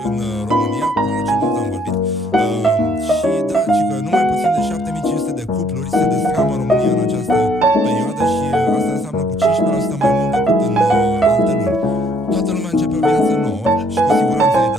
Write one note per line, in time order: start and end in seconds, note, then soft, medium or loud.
0.05 0.44 C#2 medium
0.50 0.82 A#3 medium
0.50 0.82 B3 soft
0.50 0.82 C#4 soft
0.50 0.82 D#4 soft
0.50 0.82 F4 medium
0.50 0.80 B5 loud
0.82 0.94 B5 medium
0.96 1.35 G#1 medium
0.96 1.27 A#5 medium
1.28 1.82 G#5 medium
1.41 1.73 A#3 medium
1.41 1.73 B3 soft
1.41 1.73 C#4 soft
1.41 1.73 D#4 soft
1.41 1.73 F4 medium
1.87 2.26 F#2 medium
1.87 2.26 A#3 medium
2.32 2.63 G#3 medium
2.32 2.64 A#3 soft
2.32 2.63 D#4 soft
2.32 2.64 E4 soft
2.32 2.64 F#4 medium
2.32 2.40 F#5 loud
2.65 3.09 E5 loud
2.79 3.17 D#2 medium
3.09 3.23 D#5 medium
3.23 3.55 G3 medium
3.23 3.55 C#4 soft
3.23 3.55 D#4 soft
3.23 3.55 E4 medium
3.23 3.51 C#5 medium
3.55 3.60 E5 medium
3.67 4.06 G#2 medium
3.67 4.10 F5 medium
4.11 4.44 G#3 medium
4.11 4.44 B3 soft
4.11 4.44 F#4 medium
4.11 4.41 F#5 loud
4.44 5.30 F5 medium
4.57 4.97 C#2 medium
5.03 5.35 A#3 soft
5.03 5.35 B3 soft
5.03 5.35 C#4 soft
5.03 5.35 D#4 soft
5.03 5.35 F4 medium
5.48 5.87 F#2 medium
5.92 6.25 E3 medium
5.92 6.25 F#3 soft
5.92 6.25 G#3 soft
5.92 6.25 A#3 soft
5.92 6.25 D#4 medium
5.92 6.23 A#4 medium
5.92 6.22 F#5 medium
6.25 6.32 A#4 medium
6.25 6.30 F#5 medium
6.37 6.77 C#2 medium
6.37 6.77 C#3 medium
6.37 6.46 G#4 medium
6.37 6.44 E5 medium
6.70 7.26 F#4 medium
6.70 7.25 D#5 medium
6.83 7.15 E3 soft
6.83 7.15 F#3 soft
6.83 7.16 G#3 soft
6.83 7.16 A#3 soft
6.83 7.16 D#4 medium
7.28 7.68 B1 medium
7.28 7.61 F#5 medium
7.32 7.59 A4 medium
7.61 8.17 C#5 medium
7.61 8.16 A5 loud
7.74 8.06 G#3 medium
7.74 8.07 A3 soft
7.74 8.07 B3 soft
7.74 8.07 C#4 soft
7.74 8.07 D#4 medium
8.19 8.59 F#1 medium
8.19 8.49 B4 medium
8.19 8.52 G#5 medium
8.53 8.95 A4 medium
8.53 8.94 F#5 medium
8.66 8.98 G#3 medium
8.66 8.98 A3 medium
8.66 8.98 B3 soft
8.66 8.98 C#4 soft
8.66 8.98 D#4 medium
9.13 9.51 F#2 medium
9.42 9.85 G#4 medium
9.42 9.83 E5 loud
9.58 9.89 F#3 medium
9.58 9.89 G#3 soft
9.58 9.89 A#3 soft
9.58 9.89 D#4 soft
9.58 9.90 E4 medium
10.01 10.41 C#2 medium
10.01 10.41 C#3 medium
10.01 10.31 C#5 medium
10.01 10.30 G#5 medium
10.33 10.41 A#4 medium
10.33 10.38 F#5 medium
10.47 10.79 F#3 medium
10.47 10.79 G#3 soft
10.47 10.79 A#3 soft
10.47 10.79 D#4 soft
10.47 10.80 E4 medium
10.47 10.77 G#4 medium
10.47 10.78 E5 medium
10.76 10.91 G#5 loud
10.80 10.92 B4 medium
10.90 11.31 C#2 medium
10.90 11.19 F#5 medium
10.95 11.22 A#4 medium
11.22 11.64 E5 loud
11.26 11.66 G#4 medium
11.38 11.70 F#3 soft
11.38 11.70 G#3 soft
11.38 11.70 A#3 soft
11.38 11.70 D#4 soft
11.38 11.70 E4 medium
11.66 12.54 C#5 medium
11.71 12.27 E4 medium
11.83 12.22 C#2 medium
11.83 12.22 C#3 medium
12.27 12.60 F#3 medium
12.27 12.60 G#3 soft
12.27 12.60 A#3 soft
12.27 12.60 D#4 soft
12.27 12.60 E4 medium
12.73 13.12 B1 medium
12.73 13.12 D#3 medium
13.03 13.46 A4 medium
13.03 13.45 F#5 medium
13.18 13.50 G#3 medium
13.18 13.50 A3 soft
13.18 13.50 B3 soft
13.18 13.51 C#4 soft
13.18 13.50 D#4 medium
13.65 14.03 F#1 medium
13.65 13.72 C#5 medium
13.65 13.73 A5 medium
13.97 14.09 B4 medium
13.97 14.09 G#5 medium
14.09 14.41 G#3 medium
14.09 14.41 A3 soft
14.09 14.41 B3 soft
14.09 14.41 C#4 soft
14.09 14.41 D#4 medium
14.09 14.38 A4 medium
14.09 14.38 F#5 medium
14.40 14.54 C#5 medium
14.40 14.54 A5 loud
14.54 14.76 C2 medium
14.54 14.76 C5 medium
14.54 14.76 G#5 medium